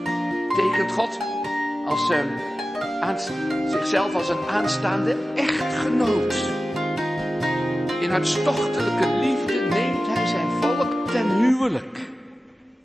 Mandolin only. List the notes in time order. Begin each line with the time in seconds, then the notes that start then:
0.06 A#5
0.50 C6
0.73 A#5
1.21 G#5
1.44 A#5
1.91 C6
2.12 A#5
2.59 G#5
2.75 D#5
2.81 F5
3.27 G5
3.50 F5
3.73 D#5
3.96 D5
4.19 C5
4.59 F5
4.64 D#5
5.61 F4
6.07 G#4
6.30 G4
6.76 F4
6.97 D#4
7.43 D#4
7.89 C4
8.35 G#4
8.57 G#4
8.79 A#4
9.03 G#4
9.48 G4
9.71 F4
10.16 F4
10.62 D4
11.08 A#4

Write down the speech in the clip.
tekent God als, eh, zichzelf als een aanstaande echtgenoot. In hartstochtelijke liefde neemt hij zijn volk ten huwelijk.